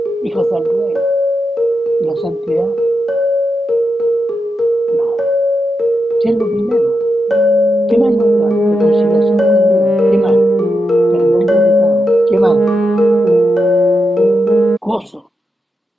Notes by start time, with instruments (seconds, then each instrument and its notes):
0.06 celesta G#4
0.35 celesta A#4
0.65 celesta A#4
0.95 celesta C#5
1.57 celesta A#4
1.86 celesta A#4
2.17 celesta G#4
2.48 celesta A#4
2.78 celesta A#4
3.08 celesta C#5
3.69 celesta A#4
4.00 celesta A#4
4.29 celesta G#4
4.59 celesta A#4
4.88 celesta A#4
5.19 celesta C#5
5.79 celesta A#4
6.11 celesta A#4
6.40 celesta G#4
6.71 celesta A#4
7.01 celesta A#4
7.30 french horn G#3, celesta C#5
7.90 celesta A#4
8.20 celesta A#4
8.51 celesta G#4
8.80 celesta A#4
9.11 celesta A#4
9.39 celesta C#5
9.70 french horn G3
9.99 celesta A#4
10.29 celesta A#4
10.59 french horn F3, celesta G#4
10.89 celesta A#4
11.20 celesta A#4
11.48 french horn G#3, celesta C#5
12.07 celesta A#4
12.37 french horn G#3, celesta A#4
12.68 celesta G#4
12.98 celesta A#4
13.27 french horn F3, celesta A#4
13.57 celesta C#5
14.17 french horn G3, celesta A#4
14.47 french horn G#3, celesta A#4